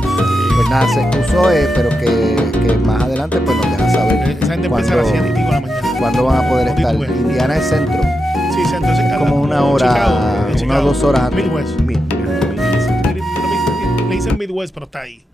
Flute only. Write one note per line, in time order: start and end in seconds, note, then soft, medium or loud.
0.04 0.21 C#6 loud
0.19 0.52 D#6 loud
0.50 0.68 C#6 loud
0.66 0.83 A#5 loud
0.82 0.94 B5 loud
0.92 1.05 G#5 loud
1.03 1.15 F5 medium
1.13 1.28 D5 medium
1.29 2.03 D5 loud
3.47 3.64 B5 loud
3.63 3.78 G#5 medium
3.79 4.22 F#5 loud
4.73 5.06 C#5 medium
5.04 5.37 D#5 medium
5.36 5.51 F#5 medium
5.51 5.57 F5 loud
5.67 5.81 D#5 medium
5.83 5.93 A#5 loud
5.94 6.00 F#5 medium
5.99 6.14 G#5 medium
6.14 6.20 G#5 medium
6.30 6.88 F#5 loud
7.25 7.53 C#5 medium
7.56 7.85 D#5 medium
7.88 8.05 F#5 medium
8.04 8.21 F5 medium
8.19 8.36 F#5 loud
8.35 8.52 G#5 loud
8.50 8.81 A#5 loud
8.82 9.40 F#5 loud
12.26 12.55 C#5 medium
12.57 12.89 D#5 loud
12.88 13.03 F#5 medium
13.04 13.10 G#5 medium
13.19 14.25 A#5 loud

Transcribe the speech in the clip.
Eh, pues nada, se excusó, eh, pero que, que, más adelante pues nos deja saber. esa gente empieza a las 7 y pico de la mañana. ¿Cuándo van a poder estar? Indiana es centro. Sí, centro. Es como una hora, una o dos horas antes. Midwest. Mid, le dicen Midwest, pero está ahí.